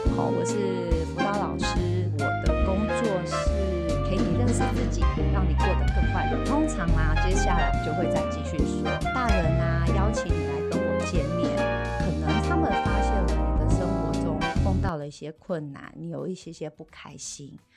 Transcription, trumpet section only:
1.18 1.29 F4 medium
1.18 1.29 C5 medium
1.18 1.29 C#5 medium
1.18 1.29 G5 medium
1.62 1.72 F4 medium
1.62 1.72 C5 medium
1.62 1.72 D#5 medium
1.62 1.72 G#5 medium
2.88 2.99 F4 medium
2.88 2.99 C5 medium
2.88 2.99 D#5 medium
2.88 2.99 G#5 medium
3.31 3.42 F4 medium
3.31 3.42 C5 medium
3.31 3.42 D5 medium
3.31 3.42 E5 medium
4.59 4.70 F4 medium
4.59 4.70 B4 medium
4.59 4.70 D#5 medium
4.59 4.70 G5 medium
5.01 5.12 G4 medium
5.01 5.12 C5 medium
5.01 5.12 D#5 medium
5.01 5.12 C6 medium
5.58 5.78 G4 medium
5.58 5.78 C5 medium
5.58 5.78 D#5 medium
5.58 5.78 A#5 medium
7.15 7.26 F4 medium
7.15 7.26 C5 medium
7.15 7.26 D#5 medium
7.15 7.26 G#5 medium
7.57 7.68 G#4 medium
7.57 7.68 C5 medium
7.57 7.68 D5 medium
7.57 7.68 A#5 medium
8.85 8.96 F4 medium
8.85 8.96 D5 medium
8.85 8.96 D#5 medium
8.85 8.96 G5 medium
9.29 9.39 E4 medium
9.29 9.39 A#4 medium
9.29 9.39 C5 medium
9.29 9.39 G#5 loud
11.57 12.00 F#4 medium
11.57 12.00 A#4 medium
11.57 12.00 D5 medium
11.57 12.00 G#5 medium
12.28 12.38 D#4 medium
12.28 12.38 A#4 medium
12.28 12.38 C5 medium
12.28 12.38 G5 loud
12.71 13.25 C4 medium
12.71 13.25 A#4 medium
12.71 13.25 C5 medium
12.71 13.25 G5 medium
14.41 14.51 F#4 medium
14.41 14.51 B4 medium
14.41 14.51 C#5 medium
14.41 14.51 G5 loud

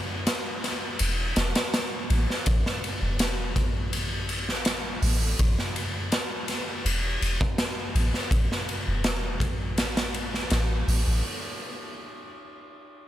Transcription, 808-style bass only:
1.00 1.32 E1 medium
1.37 1.53 E1 medium
2.10 2.26 A1 loud
2.47 2.63 A1 loud
3.02 3.58 E1 medium
3.56 4.99 A1 medium
5.02 5.34 A1 medium
5.40 5.56 A1 medium
6.85 7.17 E1 medium
7.22 7.38 E1 medium
7.95 8.12 A1 medium
8.31 8.48 A1 medium
8.88 9.42 E1 medium
9.41 10.51 A1 medium
10.51 10.83 A1 medium
10.88 11.04 A1 medium
11.07 11.22 A1 medium

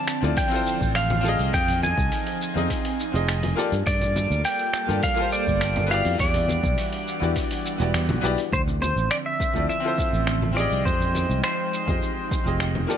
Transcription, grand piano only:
0.21 0.35 C4 medium
0.21 0.35 E4 medium
0.21 0.36 F4 medium
0.21 0.36 A4 medium
0.21 0.37 D5 medium
0.48 1.19 C4 loud
0.48 1.20 E4 medium
0.48 1.21 F4 medium
0.54 1.22 A4 loud
0.54 1.23 C5 loud
1.21 2.50 C4 loud
1.21 2.51 F4 loud
1.21 2.52 A4 medium
1.27 2.53 G#4 medium
1.27 2.54 D#5 loud
2.54 3.10 C4 medium
2.54 3.10 D#4 medium
2.54 3.10 F4 medium
2.54 3.11 G#4 medium
2.54 3.11 D#5 medium
3.12 3.53 C4 medium
3.12 3.54 D#4 medium
3.12 3.53 F4 medium
3.12 3.54 G#4 medium
3.12 3.55 D#5 medium
3.55 3.70 A#3 loud
3.55 3.71 F4 loud
3.55 3.71 G4 medium
3.55 3.71 A4 medium
3.55 3.72 D5 loud
4.87 5.01 A#3 medium
4.87 5.01 F4 medium
4.87 5.02 G4 medium
4.87 5.02 A4 medium
4.87 5.03 D5 medium
5.14 5.85 A#3 loud
5.14 5.86 F4 loud
5.14 5.87 G4 medium
5.20 5.88 A4 loud
5.20 5.89 C5 loud
5.86 7.16 B3 loud
5.86 7.17 E4 loud
5.86 7.18 F#4 medium
5.92 7.19 G4 loud
5.92 7.20 D5 loud
7.19 7.75 B3 medium
7.19 7.76 E4 medium
7.19 7.76 F#4 medium
7.19 7.77 G4 medium
7.19 7.77 D5 medium
7.78 8.19 B3 medium
7.78 8.19 E4 medium
7.78 8.20 F#4 medium
7.78 8.20 G4 medium
7.78 8.21 D5 medium
8.21 8.36 B3 loud
8.21 8.36 E4 loud
8.21 8.37 F#4 medium
8.21 8.37 G4 loud
8.21 8.38 D5 loud
9.53 9.67 C4 medium
9.53 9.67 E4 medium
9.53 9.68 F4 medium
9.53 9.68 A4 medium
9.53 9.69 D5 medium
9.80 10.51 C4 medium
9.80 10.52 E4 medium
9.80 10.53 F4 medium
9.86 10.54 A4 medium
9.86 10.55 C5 loud
10.53 11.82 C4 loud
10.53 11.83 F4 medium
10.53 11.84 G4 medium
10.58 11.85 G#4 medium
10.58 11.86 D#5 loud
11.86 12.41 C4 medium
11.86 12.42 F4 medium
11.86 12.42 G4 medium
11.86 12.43 G#4 medium
11.86 12.43 D#5 medium
12.44 12.85 C4 medium
12.44 12.85 F4 medium
12.44 12.86 G4 medium
12.44 12.86 G#4 medium
12.44 12.87 D#5 medium
12.87 12.97 A#3 loud
12.87 12.97 F4 medium
12.87 12.97 G4 medium
12.87 12.97 A4 medium
12.87 12.97 D5 loud

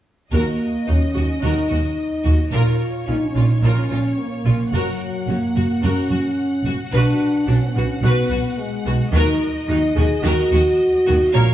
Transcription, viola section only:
0.32 0.58 F#4 soft
0.88 0.96 F#4 soft
1.14 1.22 F#4 soft
1.43 1.69 F#4 soft
1.70 1.78 F#4 soft
2.25 2.33 F#4 soft
2.53 2.79 F4 soft
3.08 3.16 F4 soft
3.36 3.44 F4 soft
3.63 3.89 F4 soft
3.91 3.99 F4 soft
4.46 4.54 F4 soft
4.73 4.99 F#4 soft
5.29 5.37 F#4 soft
5.57 5.65 F#4 soft
5.83 6.09 F#4 medium
6.10 6.18 F#4 soft
6.67 6.75 F#4 soft
6.94 7.20 F#4 medium
7.48 7.56 F#4 soft
7.76 7.84 F#4 soft
8.03 8.29 F#4 medium
8.30 8.38 F#4 soft
8.87 8.95 F#4 soft
9.13 9.39 F#4 medium
9.69 9.77 F#4 soft
9.96 10.04 F#4 medium
10.24 10.50 F#4 medium
10.52 10.60 F#4 soft
11.06 11.14 F#4 medium
11.34 11.53 A#4 medium

